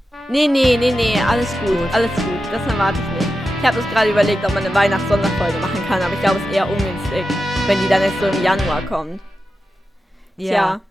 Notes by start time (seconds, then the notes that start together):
0.13 D4
0.40 E4
0.63 F1 F3 G#3 C4 F4, kick, closed hi-hat
0.89 F3 G#3, closed hi-hat
1.03 C2, kick
1.15 F3 G#3 D4 C5, snare, closed hi-hat
1.28 kick
1.40 F1 F3 G#3 C4 F4 B4, closed hi-hat
1.54 closed hi-hat
1.65 F3 G#3 C5, closed hi-hat
1.79 F1
1.91 F3 G#3 C4 F4, closed hi-hat
2.17 D2 F3 G#3 G#4, snare, closed hi-hat
2.43 F3 G#3 D4, closed hi-hat
2.56 F1
2.69 E1 E3 G3 C4 A4, kick, closed hi-hat
2.93 E3 G3 G4, kick, closed hi-hat
3.06 E1
3.20 E3 G3 C4, snare, closed hi-hat
3.43 E1 E3 E4 G4, kick, closed hi-hat
3.48 G3 C4
3.70 E3 G3 E4, closed hi-hat
3.84 G1
3.97 E3 G3 C4 G4, closed hi-hat
4.09 A1
4.23 E3 G3 C4, snare, closed hi-hat
4.48 E1 E3 G3 B3 D4, kick, snare, closed hi-hat
4.61 closed hi-hat
4.73 E1 E3 G3 B3 E4, closed hi-hat
4.99 E3 G3, closed hi-hat
5.12 B1, kick
5.24 E3 G3 D4 B4, snare, closed hi-hat
5.38 kick
5.49 E1 E3 G3 B3 E4 A4, closed hi-hat
5.62 closed hi-hat
5.75 E3 G3 B4, closed hi-hat
5.89 E1
5.99 E3 G3 E4 B4, closed hi-hat
6.04 B3
6.26 D2 E3 G3 D5, snare, closed hi-hat
6.53 E3 G3 D4, closed hi-hat
6.65 E1
6.78 G1 G2 D3 F3 B4, kick, closed hi-hat
7.04 G2 D3 F3, kick, closed hi-hat
7.16 G1
7.29 G2 D3 B3, snare, closed hi-hat
7.56 B1 G2 D3 F3 D4, kick, closed hi-hat
7.81 G2 D3 F3, closed hi-hat
7.94 D2
8.07 G2 D3 F3 D4, closed hi-hat
8.20 E2
8.31 E2 G2 D3 F3, snare, closed hi-hat
8.58 C2 C3 G3 C4 E4 G4, kick, crash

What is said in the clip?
Nee, nee, nee, nee, alles gut, Gut. alles gut. Das erwarte ich nicht. Ich habe es gerade überlegt, ob man eine Weihnachtssonderfolge machen kann, aber ich glaube, es ist eher ungünstig, wenn die dann erst so im Januar kommt. Tja.